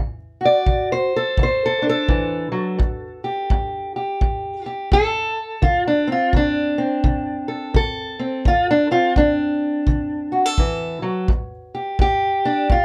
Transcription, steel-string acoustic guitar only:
0, 0, Header, 1, 2, 480
1, 0, Start_track
1, 0, Tempo, 707547
1, 1895, Time_signature, 4, 2, 24, 8
1, 8716, End_track
2, 0, Start_track
2, 0, Title_t, "Steel-string acoustic guitar"
2, 0, Program_c, 0, 25
2, 0, Note_on_c, 0, 50, 72
2, 277, Note_on_c, 0, 66, 43
2, 308, Note_on_c, 0, 74, 86
2, 417, Note_off_c, 0, 50, 0
2, 455, Note_on_c, 0, 50, 68
2, 621, Note_off_c, 0, 74, 0
2, 625, Note_on_c, 0, 72, 82
2, 776, Note_off_c, 0, 66, 0
2, 790, Note_on_c, 0, 69, 79
2, 899, Note_off_c, 0, 50, 0
2, 940, Note_off_c, 0, 72, 0
2, 942, Note_on_c, 0, 50, 67
2, 970, Note_on_c, 0, 72, 76
2, 1102, Note_off_c, 0, 69, 0
2, 1124, Note_on_c, 0, 69, 73
2, 1235, Note_on_c, 0, 62, 45
2, 1269, Note_off_c, 0, 69, 0
2, 1285, Note_on_c, 0, 69, 94
2, 1383, Note_off_c, 0, 50, 0
2, 1416, Note_on_c, 0, 52, 62
2, 1593, Note_off_c, 0, 72, 0
2, 1705, Note_off_c, 0, 52, 0
2, 1708, Note_on_c, 0, 54, 63
2, 1889, Note_on_c, 0, 43, 71
2, 1891, Note_off_c, 0, 54, 0
2, 2199, Note_on_c, 0, 67, 44
2, 2337, Note_off_c, 0, 43, 0
2, 2382, Note_on_c, 0, 43, 75
2, 2678, Note_off_c, 0, 67, 0
2, 2687, Note_on_c, 0, 67, 44
2, 2823, Note_off_c, 0, 43, 0
2, 2860, Note_on_c, 0, 43, 70
2, 3153, Note_off_c, 0, 67, 0
2, 3162, Note_on_c, 0, 67, 45
2, 3191, Note_off_c, 0, 69, 0
2, 3302, Note_off_c, 0, 43, 0
2, 3336, Note_on_c, 0, 43, 71
2, 3338, Note_off_c, 0, 67, 0
2, 3346, Note_on_c, 0, 69, 105
2, 3610, Note_off_c, 0, 62, 0
2, 3780, Note_off_c, 0, 43, 0
2, 3812, Note_on_c, 0, 50, 74
2, 3819, Note_on_c, 0, 65, 78
2, 3821, Note_off_c, 0, 69, 0
2, 3978, Note_off_c, 0, 65, 0
2, 3985, Note_on_c, 0, 62, 73
2, 4121, Note_on_c, 0, 60, 44
2, 4141, Note_off_c, 0, 62, 0
2, 4152, Note_on_c, 0, 65, 72
2, 4258, Note_off_c, 0, 50, 0
2, 4302, Note_on_c, 0, 50, 71
2, 4304, Note_off_c, 0, 65, 0
2, 4318, Note_on_c, 0, 62, 87
2, 4597, Note_off_c, 0, 60, 0
2, 4600, Note_on_c, 0, 60, 43
2, 4744, Note_off_c, 0, 50, 0
2, 4778, Note_on_c, 0, 50, 73
2, 5075, Note_on_c, 0, 69, 45
2, 5221, Note_off_c, 0, 50, 0
2, 5253, Note_on_c, 0, 50, 70
2, 5255, Note_off_c, 0, 69, 0
2, 5266, Note_on_c, 0, 69, 99
2, 5267, Note_off_c, 0, 62, 0
2, 5551, Note_off_c, 0, 60, 0
2, 5559, Note_on_c, 0, 60, 47
2, 5699, Note_off_c, 0, 50, 0
2, 5716, Note_off_c, 0, 60, 0
2, 5737, Note_on_c, 0, 50, 76
2, 5751, Note_on_c, 0, 65, 82
2, 5903, Note_off_c, 0, 65, 0
2, 5906, Note_on_c, 0, 62, 83
2, 6045, Note_on_c, 0, 60, 46
2, 6047, Note_off_c, 0, 62, 0
2, 6049, Note_on_c, 0, 65, 80
2, 6181, Note_off_c, 0, 50, 0
2, 6213, Note_off_c, 0, 65, 0
2, 6221, Note_off_c, 0, 69, 0
2, 6222, Note_on_c, 0, 50, 69
2, 6224, Note_on_c, 0, 62, 89
2, 6664, Note_off_c, 0, 50, 0
2, 6699, Note_on_c, 0, 50, 72
2, 7001, Note_on_c, 0, 66, 44
2, 7094, Note_off_c, 0, 66, 0
2, 7094, Note_on_c, 0, 69, 38
2, 7142, Note_off_c, 0, 50, 0
2, 7180, Note_off_c, 0, 62, 0
2, 7185, Note_on_c, 0, 52, 64
2, 7475, Note_off_c, 0, 52, 0
2, 7478, Note_on_c, 0, 54, 63
2, 7639, Note_off_c, 0, 60, 0
2, 7657, Note_off_c, 0, 54, 0
2, 7660, Note_off_c, 0, 69, 0
2, 7663, Note_on_c, 0, 43, 73
2, 7968, Note_on_c, 0, 67, 47
2, 8104, Note_off_c, 0, 43, 0
2, 8138, Note_on_c, 0, 43, 69
2, 8148, Note_off_c, 0, 67, 0
2, 8151, Note_on_c, 0, 67, 90
2, 8448, Note_on_c, 0, 62, 81
2, 8582, Note_off_c, 0, 43, 0
2, 8617, Note_on_c, 0, 43, 69
2, 8622, Note_off_c, 0, 62, 0
2, 8627, Note_on_c, 0, 65, 78
2, 8716, Note_off_c, 0, 43, 0
2, 8716, Note_off_c, 0, 65, 0
2, 8716, Note_off_c, 0, 67, 0
2, 8716, End_track
0, 0, End_of_file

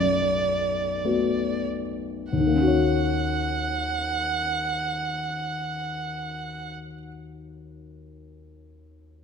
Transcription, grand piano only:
0, 0, Header, 1, 2, 480
1, 0, Start_track
1, 0, Key_signature, -6, "minor"
1, 0, Tempo, 1183432
1, 422, Tempo, 1273885
1, 902, Time_signature, 4, 2, 24, 8
1, 902, Tempo, 1224490
1, 1382, Tempo, 1183432
1, 2342, Tempo, 1212121
1, 3662, End_track
2, 0, Start_track
2, 0, Title_t, "Grand piano"
2, 0, Program_c, 0, 0
2, 0, Control_c, 0, 64, 127
2, 0, Note_on_c, 0, 42, 30
2, 0, Note_on_c, 0, 57, 34
2, 0, Note_on_c, 0, 59, 34
2, 0, Note_on_c, 0, 66, 34
2, 424, Note_off_c, 0, 57, 0
2, 424, Note_on_c, 0, 57, 23
2, 426, Note_off_c, 0, 59, 0
2, 426, Note_on_c, 0, 59, 23
2, 427, Note_off_c, 0, 66, 0
2, 427, Note_on_c, 0, 66, 23
2, 713, Note_off_c, 0, 42, 0
2, 888, Note_off_c, 0, 57, 0
2, 889, Note_off_c, 0, 59, 0
2, 890, Note_off_c, 0, 66, 0
2, 907, Note_on_c, 0, 39, 28
2, 911, Control_c, 0, 64, 0
2, 934, Note_on_c, 0, 51, 26
2, 963, Note_on_c, 0, 58, 28
2, 986, Control_c, 0, 64, 127
2, 990, Note_on_c, 0, 61, 27
2, 1018, Note_on_c, 0, 66, 30
2, 1043, Note_on_c, 0, 73, 28
2, 2661, Note_off_c, 0, 39, 0
2, 2689, Note_off_c, 0, 51, 0
2, 2717, Note_off_c, 0, 58, 0
2, 2745, Note_off_c, 0, 61, 0
2, 2773, Note_off_c, 0, 66, 0
2, 2799, Note_off_c, 0, 73, 0
2, 3662, End_track
0, 0, End_of_file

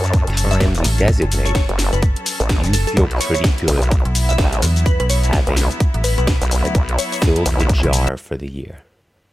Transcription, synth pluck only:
0, 0, Header, 1, 2, 480
1, 0, Start_track
1, 0, Tempo, 472441
1, 1097, Time_signature, 4, 2, 24, 8
1, 8214, End_track
2, 0, Start_track
2, 0, Title_t, "Synth pluck"
2, 0, Program_c, 0, 84
2, 518, Note_on_c, 0, 76, 89
2, 581, Note_off_c, 0, 76, 0
2, 618, Note_on_c, 0, 76, 74
2, 708, Note_off_c, 0, 76, 0
2, 1478, Note_on_c, 0, 73, 86
2, 1542, Note_off_c, 0, 73, 0
2, 1578, Note_on_c, 0, 73, 78
2, 1668, Note_off_c, 0, 73, 0
2, 1958, Note_on_c, 0, 71, 92
2, 2099, Note_off_c, 0, 71, 0
2, 2777, Note_on_c, 0, 69, 87
2, 2867, Note_off_c, 0, 69, 0
2, 2918, Note_on_c, 0, 69, 77
2, 2981, Note_off_c, 0, 69, 0
2, 3256, Note_on_c, 0, 73, 91
2, 3347, Note_off_c, 0, 73, 0
2, 3398, Note_on_c, 0, 73, 74
2, 3461, Note_off_c, 0, 73, 0
2, 4358, Note_on_c, 0, 76, 91
2, 4422, Note_off_c, 0, 76, 0
2, 4457, Note_on_c, 0, 76, 74
2, 4547, Note_off_c, 0, 76, 0
2, 4937, Note_on_c, 0, 71, 87
2, 5027, Note_off_c, 0, 71, 0
2, 5078, Note_on_c, 0, 71, 81
2, 5141, Note_off_c, 0, 71, 0
2, 5178, Note_on_c, 0, 73, 91
2, 5347, Note_off_c, 0, 73, 0
2, 6137, Note_on_c, 0, 71, 91
2, 6227, Note_off_c, 0, 71, 0
2, 6277, Note_on_c, 0, 71, 82
2, 6341, Note_off_c, 0, 71, 0
2, 7097, Note_on_c, 0, 73, 89
2, 7187, Note_off_c, 0, 73, 0
2, 7236, Note_on_c, 0, 73, 77
2, 7301, Note_off_c, 0, 73, 0
2, 8214, End_track
0, 0, End_of_file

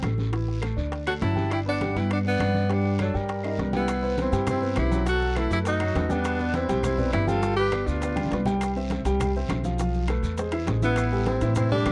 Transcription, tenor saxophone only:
0, 0, Header, 1, 2, 480
1, 0, Start_track
1, 0, Key_signature, 1, "major"
1, 0, Tempo, 295567
1, 539, Time_signature, 4, 2, 24, 8
1, 6312, Key_signature, 0, "major"
1, 19355, End_track
2, 0, Start_track
2, 0, Title_t, "Tenor saxophone"
2, 0, Program_c, 0, 66
2, 1744, Note_on_c, 0, 66, 92
2, 1852, Note_off_c, 0, 66, 0
2, 1981, Note_on_c, 0, 64, 87
2, 2430, Note_off_c, 0, 64, 0
2, 2483, Note_on_c, 0, 64, 86
2, 2587, Note_off_c, 0, 64, 0
2, 2739, Note_on_c, 0, 62, 95
2, 3207, Note_on_c, 0, 64, 81
2, 3231, Note_off_c, 0, 62, 0
2, 3437, Note_off_c, 0, 64, 0
2, 3456, Note_on_c, 0, 62, 87
2, 3558, Note_off_c, 0, 62, 0
2, 3700, Note_on_c, 0, 59, 100
2, 4437, Note_on_c, 0, 62, 86
2, 4461, Note_off_c, 0, 59, 0
2, 4887, Note_off_c, 0, 62, 0
2, 4897, Note_on_c, 0, 54, 75
2, 5149, Note_on_c, 0, 55, 68
2, 5173, Note_off_c, 0, 54, 0
2, 6092, Note_off_c, 0, 55, 0
2, 6114, Note_on_c, 0, 59, 75
2, 6765, Note_off_c, 0, 59, 0
2, 6844, Note_on_c, 0, 60, 81
2, 7267, Note_off_c, 0, 60, 0
2, 7307, Note_on_c, 0, 60, 82
2, 7739, Note_off_c, 0, 60, 0
2, 7777, Note_on_c, 0, 64, 85
2, 8213, Note_off_c, 0, 64, 0
2, 8263, Note_on_c, 0, 66, 98
2, 8735, Note_on_c, 0, 64, 89
2, 8759, Note_off_c, 0, 66, 0
2, 8965, Note_off_c, 0, 64, 0
2, 8974, Note_on_c, 0, 64, 90
2, 9078, Note_off_c, 0, 64, 0
2, 9226, Note_on_c, 0, 63, 93
2, 9934, Note_on_c, 0, 59, 96
2, 9958, Note_off_c, 0, 63, 0
2, 10637, Note_on_c, 0, 60, 92
2, 10661, Note_off_c, 0, 59, 0
2, 11107, Note_off_c, 0, 60, 0
2, 11116, Note_on_c, 0, 60, 91
2, 11561, Note_off_c, 0, 60, 0
2, 11582, Note_on_c, 0, 64, 97
2, 11814, Note_on_c, 0, 65, 102
2, 11839, Note_off_c, 0, 64, 0
2, 12273, Note_off_c, 0, 65, 0
2, 12282, Note_on_c, 0, 67, 103
2, 12781, Note_on_c, 0, 62, 85
2, 12805, Note_off_c, 0, 67, 0
2, 13744, Note_off_c, 0, 62, 0
2, 17608, Note_on_c, 0, 59, 92
2, 18264, Note_off_c, 0, 59, 0
2, 18315, Note_on_c, 0, 60, 89
2, 18754, Note_off_c, 0, 60, 0
2, 18780, Note_on_c, 0, 60, 86
2, 19003, Note_off_c, 0, 60, 0
2, 19033, Note_on_c, 0, 62, 106
2, 19355, Note_off_c, 0, 62, 0
2, 19355, End_track
0, 0, End_of_file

